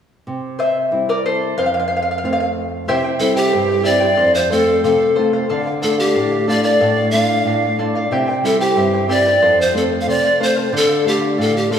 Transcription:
0.27 C3
0.59 C5 E5
0.91 G3 C4 E4
1.09 A#4 D5
1.26 A4 C5
1.58 F2 C5 F5
1.66 F5
1.74 F5
1.80 F5
1.88 F5
1.97 F5
2.02 F5
2.11 F5
2.18 F5
2.23 A3 C4 F4 F5
2.33 F5
2.40 F5
2.88 C3 E4 G4 C5 E5 G5
3.04 E4 C5 G5
3.19 G3 C4 E4 A4 C5 E5 G5
3.36 E4 G4 C5 G5
3.52 G2 E4 C5 E5 G5
3.68 E4 C5 G5
3.83 G3 C4 E4 G4 C5 D5 E5 G5
3.87 E4
4.00 E4 G4 C5 E5 G5
4.16 F2 A4 C5 F5
4.34 C5 F5
4.50 A3 C4 F4 A4 C5 F5
4.67 C5 F5
4.83 C3 A4 C5 F5
5.00 C5 F5
5.15 A3 C4 F4 A4 C5 F5
5.33 A4 C5 F5
5.49 D3 A4 D5 F5
5.65 D5 F5
5.82 A3 D4 F4 A4 D5 F5
5.98 G4 D5 F5
6.14 A2 A4 D5 F5
6.31 D5 F5
6.47 A3 D4 F4 A4 D5 F5
6.63 A4 D5 F5
6.81 A2 A4 D5 F5
6.97 D5 F5
7.11 A3 D4 F4 A4 D5 F5
7.30 D5 F5
7.45 A2 A4 D5 F5
7.63 D5 F5
7.79 A3 D4 F4 A4 D5 F5
7.95 A4 D5 F5
8.11 C3 E4 G4 C5 E5 G5
8.28 E4 C5 G5
8.43 G3 C4 E4 A4 C5 E5 G5
8.61 E4 G4 C5 G5
8.76 G2 E4 C5 E5 G5
8.93 E4 C5 G5
9.08 G3 C4 E4 G4 C5 D5 E5 G5
9.27 E4 G4 C5 E5 G5
9.41 F2 A4 C5 F5
9.60 C5 F5
9.74 A3 C4 F4 A4 C5 F5
9.92 C5 F5
10.01 F5
10.07 C3 A4 C5 D5 F5
10.24 C5 F5
10.40 A3 C4 F4 A4 C5 F5
10.56 A4 C5 F5
10.72 D3 A4 D5 F5
10.77 A4
10.89 D5 F5
11.05 A3 D4 F4 G4 A4 D5 F5
11.21 D5 F5
11.38 A2 A4 D5 F5
11.54 G4 D5 F5
11.70 A3 D4 F4 A4 D5 F5

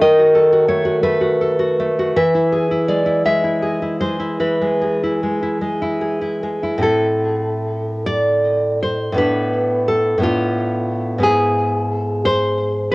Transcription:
0.01 D#3 D#5
0.19 F#4
0.35 A4
0.53 F#4
0.69 A3 C#5
0.85 F#4
1.03 A3 B4
1.21 F#4
1.41 A4
1.59 F#4
1.80 A3
1.99 F#4
2.17 E3 E5
2.35 E4
2.52 G#4
2.71 E4
2.88 G#3 D5
3.06 E4
3.26 G#3 E5
3.44 E4
3.63 G#4
3.82 E4
4.01 G#3 C5
4.20 E4
4.40 E3 B4
4.61 G#3
4.81 G#4
5.03 E4
5.23 G#3
5.42 E4
5.61 G#3
5.82 E4
6.01 G#4
6.21 E4
6.43 G#3
6.63 E4
6.78 A2 C4 E4
6.83 A4
8.06 D5
8.82 C5
9.12 A2 B3
9.17 D4 B4
9.88 A4
10.18 A2 B3
10.22 D4 F4
11.18 G#2 B3 E4
11.23 G#4
12.25 C5

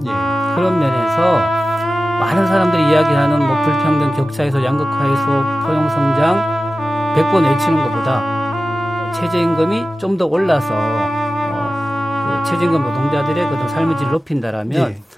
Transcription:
Already playing: A2
0.06 C#4
0.57 F4
0.63 E4
1.77 F4
2.31 E4
3.40 D4
4.52 C#4
5.65 E4
6.70 E4
6.79 D4
7.94 C#4
8.53 F4
9.13 E4
10.33 A2 D4
11.52 C#4
12.71 D4
13.87 C#4

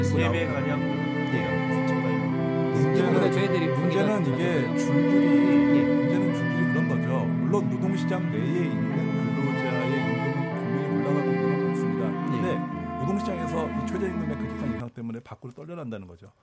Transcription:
Already playing: G2 E3 B3 B4
0.30 C3 E3 C4 A4
0.80 D4
1.31 C4
2.26 E4 G4
2.77 C4
4.26 B2 E3 D4 B4
6.29 B3 D5
6.79 A3
7.30 G#3
7.80 B3 D4
8.35 C3 A3 E4
8.93 A4
9.47 C4
9.98 E4
10.51 D3 F3 D4 G4
11.04 C4
11.58 B3
12.14 F4
12.71 E2 A3 F4
13.88 E4

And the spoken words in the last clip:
일부 나왔단 가량 말이에요. 늘었 예. 그러니까 증가율로는 예. 부분에 저희들이 문제는 이게. 줄줄이 예. 문제는 줄줄이 그런 거죠. 물론 노동시장 내에 있는 근로자의 임금은 분명히 올라가고 있는 건 맞습니다. 그런데 예. 노동시장에서 이 최저임금의 급격한 인상 때문에 밖으로 떨려난다는 거죠.